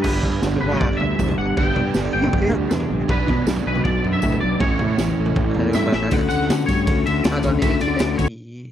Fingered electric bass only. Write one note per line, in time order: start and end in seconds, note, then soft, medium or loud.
0.04 0.18 G1 medium
0.23 0.37 G2 medium
0.42 0.56 G1 medium
0.62 0.76 G1 medium
0.81 0.95 G1 medium
1.01 1.14 D2 medium
1.19 1.33 E2 medium
1.38 1.52 G1 medium
1.57 1.71 G1 medium
1.76 1.90 G2 medium
1.96 2.09 G1 medium
2.14 2.28 G1 medium
2.34 2.47 G1 medium
2.53 2.66 D2 medium
2.71 2.85 E2 medium
2.90 3.04 A#1 medium
3.09 3.22 B1 medium
3.29 3.42 B2 medium
3.46 3.60 B1 medium
3.66 3.80 B1 medium
3.85 3.98 B1 medium
4.05 4.18 F#2 medium
4.23 4.37 A2 medium
4.44 4.56 B1 medium
4.60 4.74 A1 medium
4.81 4.94 A2 medium
4.99 5.12 A1 medium
5.19 5.32 A1 medium
5.36 5.50 A1 medium
5.57 5.70 E2 medium
5.75 5.88 G2 medium
5.94 6.07 A1 medium
6.12 6.29 D2 medium
6.31 6.49 D2 medium
6.51 6.68 D3 medium
6.68 6.86 G2 medium
6.87 7.05 D2 medium
7.07 7.24 D2 medium
7.25 7.60 D2 medium
7.62 7.80 D2 loud
7.82 7.99 D2 medium
8.01 8.19 D2 medium
8.19 8.28 D2 medium